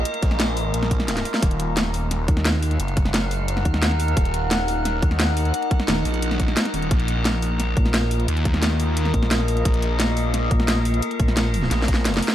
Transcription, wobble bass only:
\new Staff \with { instrumentName = "Wobble bass" } { \clef bass \time 4/4 \key ees \minor \tempo 4 = 175 r1 | r2 r8 ees,4. | r2 r8 ees,4. | r2 r8 ees,4. |
r4 ees,,8 r2 r8 | r2 r8 bes,,4. | r2 r8 bes,,4. | r2 r8 bes,,4. |
r8 bes,,4. r2 | }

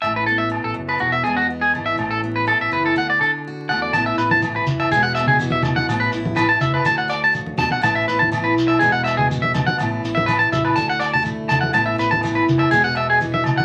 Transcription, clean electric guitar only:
\new Staff \with { instrumentName = "Clean electric guitar" } { \time 4/4 \key e \mixolydian \tempo 4 = 123 e''16 b'16 a'16 e''16 r16 a'16 r16 b'16 fis'16 e''16 gis'16 fis'16 r16 gis'16 r16 e''16 | r16 a'16 r16 b'16 a'16 e''16 b'16 a'16 fis''16 d''16 a'16 r8. fis''16 d''16 | a''16 e''16 b'16 a''16 r16 b'16 r16 e''16 gis'16 fis''16 e''16 gis'16 r16 e''16 r16 fis''16 | r16 b'16 r8 b'16 a''16 e''16 b'16 a''16 fis''16 d''16 a''16 r8 a''16 fis''16 |
a''16 e''16 b'16 a''16 r16 b'16 r16 e''16 gis'16 fis''16 e''16 gis'16 r16 e''16 r16 fis''16 | r8. e''16 b'16 a''16 e''16 b'16 a''16 fis''16 d''16 a''16 r8 a''16 fis''16 | a''16 e''16 b'16 a''16 r16 b'16 r16 e''16 gis'16 fis''16 e''16 gis'16 r16 e''16 r16 fis''16 | }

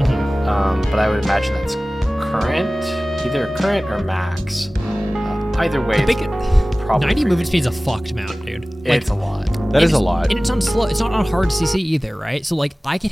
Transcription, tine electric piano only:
\new Staff \with { instrumentName = "Tine electric piano" } { \time 6/8 \key aes \mixolydian \tempo 4. = 51 << { <bes' ees''>16 r2 r8. | r2. | r8 aes'8 c''16 bes'16 aes'8 ges'4~ | ges'4. r4. |
r4 bes'8 aes'8 ges'8 aes'16 bes'16 | } \\ { <aes des' ees' a' bes' f''>2. | <ees bes f' ges' c'' des''>2. | <ges bes c' f'>4. <ges bes c' f'>8 r4 | <ges c' f'>2. |
<ges bes c' f'>4. r4. | } >> }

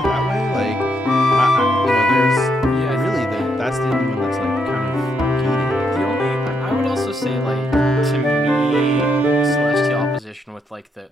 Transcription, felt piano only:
\new Staff \with { instrumentName = "Felt piano" } { \time 5/4 \key c \major \tempo 4 = 118 g'4 b8 g'8 c'8 g'8 b8 g'8 c'8 g'8 | c'8 g'4 c'8 g'8 c'8 g'8 c'8 g'8 d'8 | e'8 d'8 g'8 d'8 g'4 c'8 g'8 b8 g'8 | d'8 a'4 d'8 a'8 d'8 a'8 d'8 g'8 d'8 | }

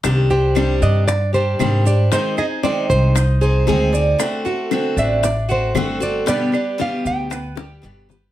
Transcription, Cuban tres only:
\new Staff \with { instrumentName = "Cuban tres" } { \time 4/4 \key c \minor \tempo 4 = 115 r8 c''4 d'4 g'8 c''4 | ees'8 aes'8 c''4 ees'8 c''4 d''8~ | d''8 a'4 d'4 fis'8 a'4 | b8 d'8 g'4 b8 g'4 b'8 | }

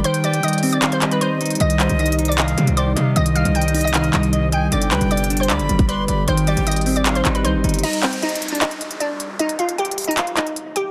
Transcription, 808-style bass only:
\new Staff \with { instrumentName = "808-style bass" } { \clef bass \time 4/4 \key c \minor \tempo 4 = 154 r1 | c,8. c,4.~ c,16 c16 c,8. c8 | c,8. c,4.~ c,16 c,4. | g,,8 d,16 g,,4~ g,,16 d,16 g,,16 g,,4 g,,8 |
aes,,8. aes,,4.~ aes,,16 aes,,8 c,16 aes,,16 g,,8 | r1 | r1 | }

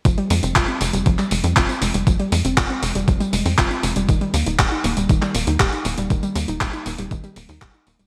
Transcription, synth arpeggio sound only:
\new Staff \with { instrumentName = "Synth arpeggio sound" } { \time 4/4 \key f \minor \tempo 4 = 119 f16 g16 aes16 c'16 f'16 c'16 aes16 g16 f16 g16 aes16 c'16 f'16 c'16 aes16 g16 | f16 g16 aes16 c'16 f'16 c'16 aes16 g16 f16 g16 aes16 c'16 f'16 c'16 aes16 g16 | ees16 g16 bes16 ees'16 g'16 ees'16 bes16 g16 ees16 g16 bes16 ees'16 g'16 ees'16 bes16 g16 | ees16 g16 bes16 ees'16 g'16 ees'16 bes16 g16 ees16 g16 bes16 ees'16 g'16 ees'16 bes16 g16 | }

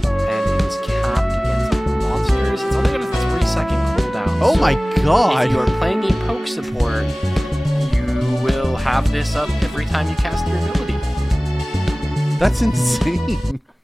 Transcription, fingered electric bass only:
\new Staff \with { instrumentName = "Fingered electric bass" } { \clef bass \time 4/4 \key a \major \tempo 4 = 106 fis,,8 r16 fis,,8 r16 a,,8 fis,,8 b,,8 r16 cis,16 gis,,16 a,,16 | c,8 r16 c,8 r16 b,,8 a,,8 cis,8 r8 e,8 | fis,,8 r16 fis,,8 r8. a,,8 r16 a,,8 r8. | d,8. fis,16 r16 d,16 d8 b,,16 b,,16 b,8 r16 e,16 fis,,16 gis,,16 |
a,,8. cis,16 r16 a,,16 e,8 r16 e,,16 e,8 r16 cis,16 b,,16 cis,16 | d,8. fis,16 r16 d,16 d8 b,,16 b,,16 b,8 r16 e,16 fis,,16 gis,,16 | }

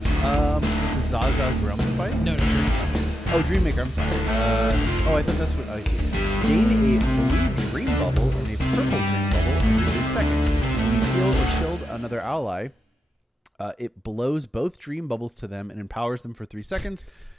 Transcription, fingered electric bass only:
\new Staff \with { instrumentName = "Fingered electric bass" } { \clef bass \time 4/4 \key c \lydian \tempo 4 = 104 d,,8 d,,8 d,,8 d,,8 d,,4 c,8 d,,8 | d,,8 g,,16 d,,8 r16 f,,16 d,,16 d,,16 d,,16 r16 d,,8 a,,8. | d,,16 f,,8 d,,16 d,,8 r8. d,,16 g,,8 a,,4 | c,8 e,16 c,8 r16 d,16 c,16 c,16 c,16 r16 c,8 g,8. |
e,8 a,,16 e,16 c,8 d,8. c,16 a,,8 c,8 d,,8 | r1 | }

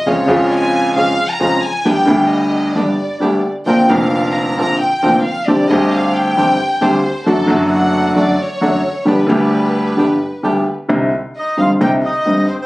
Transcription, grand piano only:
\new Staff \with { instrumentName = "Grand piano" } { \clef bass \time 4/4 \key c \minor \tempo 4 = 133 <f, des f aes f'>8 <f, des f aes f'>4. <f, des f aes f'>8 r8 <f, des f aes f'>8 r8 | <g,, g, d g b g'>8 <d, d g b g'>4. <g,, g, d g b g'>8 r8 <d, d g b g'>8 r8 | <bes,, bes, d bes c' f'>8 <f,, f, d bes c' f'>4. <bes,, bes, d bes c' f'>8 r8 <f,, f, d bes c' f'>8 r8 | <g,, g, d g c' g'>8 <d, d g c' g'>4. <g,, g, d g c' g'>8 r8 <d, d g c' g'>8 r8 |
<fis, d fis a fis'>8 <fis, d fis a fis'>4. <fis, d fis a fis'>8 r8 <fis, d fis a fis'>8 r8 | <g,, g, d g b g'>8 <d, d g b g'>4. <g,, g, d g b g'>8 r8 <d, d g b g'>8 r8 | <c, c d g c' ees'>8 r4 <g,, g, d g c' ees'>8 <c, c d g c' ees'>8 r8 <g,, g, d g c' ees'>8 r8 | }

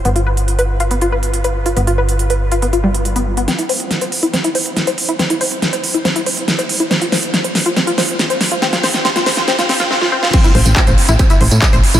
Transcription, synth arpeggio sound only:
\new Staff \with { instrumentName = "Synth arpeggio sound" } { \time 4/4 \key c \major \tempo 4 = 140 b16 f'16 b'16 r8 b'16 r16 f'16 b16 f'16 b'16 r8 b'16 r16 f'16 | b16 f'16 b'16 r8 b'16 r16 f'16 b16 f'16 g16 r8 b16 r16 b16 | c'16 e'16 c''16 r8 c''16 r16 e'16 c'16 e'16 c''16 r8 c''16 r16 e'16 | c'16 e'16 c''16 r8 c''16 r16 e'16 c'16 e'16 c''16 r8 c''16 r16 e'16 |
c'16 f'16 c''16 r8 c''16 r16 f'16 c'16 f'16 c''16 r8 c''16 r16 f'16 | c'16 f'16 c''16 r16 c'16 f'16 c''16 r16 c'16 f'16 c'16 f'16 c'16 f'16 c'16 f'16 | c'16 e'16 c''16 r8 c''16 r16 e'16 c'16 e'16 c''16 r8 c''16 r16 e'16 | }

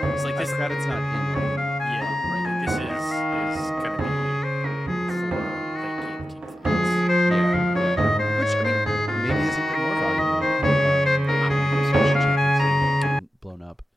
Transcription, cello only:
\new Staff \with { instrumentName = "Cello" } { \clef bass \time 3/4 \key des \major \tempo 4 = 137 des2.~ | des2 f4 | ees2. | des2 f4 |
ees2~ ees8 r8 | f2. | aes,2. | ees2. |
des2.~ | des2. | }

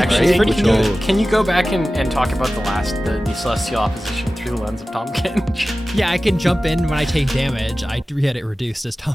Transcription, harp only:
\new Staff \with { instrumentName = "Harp" } { \time 4/4 \key bes \minor \tempo 4 = 149 <f' f''>4 <c' c''>4 <bes bes'>4 <c' c''>8 r8 | <ees' ees''>4 <bes bes'>4 <aes aes'>4 <c' c''>8 <aes aes'>8 | <f' f''>4 <c' c''>4 <bes bes'>4 <des' des''>8 r8 | <f' f''>4 <c' c''>4 <bes bes'>4 <des' des''>8 <bes bes'>8 |
<f' f''>4 <c' c''>4 <bes bes'>4 <c' c''>8 r8 | }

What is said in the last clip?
actually, pretty can, you, will- can you go back and, and talk about the last the, the celestial opposition through the lens of Tahm Kench? yeah i can jump in when i take damage i get it reduced as tahm